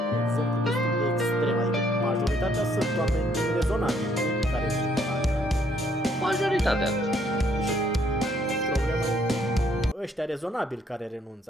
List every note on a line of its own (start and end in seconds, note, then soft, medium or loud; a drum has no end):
0.00 0.11 G#3 medium
0.00 0.16 D#4 medium
0.00 0.92 G4 medium
0.00 2.24 G4 medium
0.00 0.16 C5 medium
0.00 0.66 D5 medium
0.11 2.26 A#2 medium
0.11 4.40 F3 medium
0.11 4.40 A#3 medium
0.11 2.25 D4 medium
0.38 1.18 D4 medium
0.65 1.44 G3 medium
0.65 1.20 C5 medium
0.92 2.00 F4 medium
1.19 1.72 D4 medium
1.19 1.75 A#4 medium
1.46 2.32 G3 medium
1.73 2.33 D4 medium
1.73 2.11 D5 medium
2.00 2.57 F4 medium
2.27 4.42 D#4 medium
2.27 4.42 G#4 medium
2.27 2.83 D#5 loud
2.27 kick loud
2.27 closed hi-hat medium
2.54 3.35 D#4 medium
2.54 closed hi-hat soft
2.81 3.61 G#3 medium
2.81 4.66 D#4 medium
2.81 3.37 C5 medium
2.81 snare loud
2.81 closed hi-hat medium
2.81 tambourine medium
2.99 4.82 G#4 medium
3.08 4.15 F4 medium
3.08 kick medium
3.08 closed hi-hat soft
3.35 3.89 D#4 medium
3.35 4.13 A#4 medium
3.35 closed hi-hat medium
3.62 4.49 G#3 medium
3.62 kick medium
3.62 closed hi-hat soft
3.89 4.97 D#4 medium
3.89 snare loud
3.89 closed hi-hat medium
3.89 tambourine medium
4.16 4.49 F4 medium
4.16 4.42 C5 medium
4.16 closed hi-hat medium
4.43 6.59 C3 medium
4.43 8.72 D#3 medium
4.43 8.72 C4 medium
4.43 6.42 D#4 medium
4.43 4.98 D#5 loud
4.43 9.91 G5 medium
4.43 kick loud
4.43 closed hi-hat medium
4.70 5.51 G4 soft
4.70 closed hi-hat soft
4.97 5.77 D#4 medium
4.97 6.29 D5 medium
4.97 snare loud
4.97 closed hi-hat medium
4.97 tambourine medium
5.24 6.31 D5 medium
5.24 kick medium
5.24 closed hi-hat medium
5.50 6.04 G4 medium
5.50 6.82 A#4 medium
5.50 kick medium
5.50 closed hi-hat medium
5.68 6.98 D5 soft
5.78 6.86 D#4 medium
5.78 closed hi-hat medium
6.05 8.49 G4 medium
6.05 snare loud
6.05 closed hi-hat medium
6.05 tambourine medium
6.32 6.65 D5 medium
6.32 closed hi-hat medium
6.59 8.75 G#3 medium
6.59 8.73 G#3 medium
6.59 7.05 C5 loud
6.59 kick loud
6.59 closed hi-hat medium
6.86 7.66 D#4 medium
6.86 closed hi-hat medium
7.05 7.15 A#4 loud
7.13 7.93 C4 medium
7.13 7.70 A#4 loud
7.13 snare loud
7.13 closed hi-hat medium
7.13 tambourine medium
7.40 8.99 C5 medium
7.40 kick loud
7.40 closed hi-hat soft
7.67 8.20 D#4 medium
7.67 8.24 G#4 loud
7.67 closed hi-hat medium
7.94 8.81 C4 medium
7.94 kick loud
7.94 closed hi-hat medium
8.21 8.81 D#4 medium
8.21 8.49 C5 medium
8.21 snare loud
8.21 closed hi-hat medium
8.21 tambourine medium
8.49 9.56 G4 medium
8.49 8.77 C5 medium
8.49 closed hi-hat medium
8.75 9.91 A#2 medium
8.75 9.91 F3 medium
8.75 9.91 A#3 medium
8.75 9.91 D4 medium
8.75 9.91 A#4 medium
8.75 kick medium
8.75 closed hi-hat medium
9.03 9.83 D4 medium
9.03 closed hi-hat soft
9.30 9.91 G3 medium
9.30 snare loud
9.30 closed hi-hat medium
9.30 tambourine medium
9.56 9.91 F4 medium
9.56 9.91 D5 medium
9.56 kick medium
9.56 closed hi-hat medium
9.75 9.91 F5 medium
9.84 9.91 D4 medium
9.84 kick medium
9.84 high tom medium